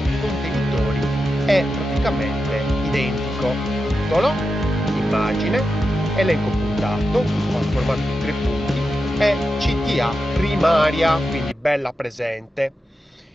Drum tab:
CC |x---------------|----------------|----------------|----------------|
RD |--x-x-x-x-x-x-x-|x-x-x-x-x-x-x-x-|x-x-x-x-x-x-x-x-|x-x-x-x-x-x-----|
SD |--------o--o----|--------o--o----|--------o--o----|--------o--ooooo|
BD |o-----o---------|o-----o---------|o-----o---------|o-----o---o-----|

CC |x---------------|----------------|
RD |--x-x-x-x-x-x-x-|x-x-x-x-x-x-x-x-|
SD |--------o--o----|--------o--o----|
BD |o-----o---------|o-----o---------|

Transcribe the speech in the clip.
contenitori è praticamente identico. Titolo, immagine, elenco puntato, formato di tre punti, e CTA primaria, quindi bella presente.